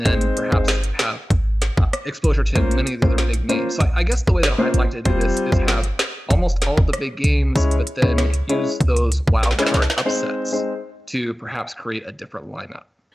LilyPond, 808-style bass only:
\new Staff \with { instrumentName = "808-style bass" } { \clef bass \time 4/4 \key aes \major \tempo 4 = 96 aes,,8 r16 g,,8. r8 aes,,8. aes,,16 r8 aes,,8 | bes,,8 r16 bes,,8. r8 bes,,8. g,,8 r16 aes,,16 r16 | f,,8 r16 g,,8. r8 f,,8. f,,16 r8 c,8 | des,8 r16 des,8. r8 des,8. bes,,8 r16 c,16 r16 |
r1 | }